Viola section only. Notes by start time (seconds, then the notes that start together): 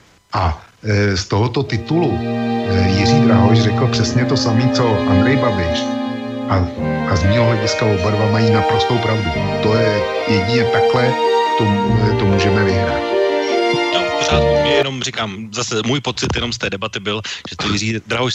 1.71 A#3
4.16 C4
6.79 C5
7.64 A#4
9.35 G4
9.77 C5
10.19 A#4
11.88 G4
12.69 F4
13.11 G4
13.51 F4
14.32 A#4
14.72 G#4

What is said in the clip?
A z tohoto titulu Jiří Drahoš řekl přesně to samé, co Andrej Babiš. A, a z mého hlediska oba dva mají naprostou pravdu. To je jedině takhle, to, to můžeme vyhrát. No, v pořádku. Mě jenom říkám, zase můj pocit jenom z té debaty byl, že to Jiří Drahoš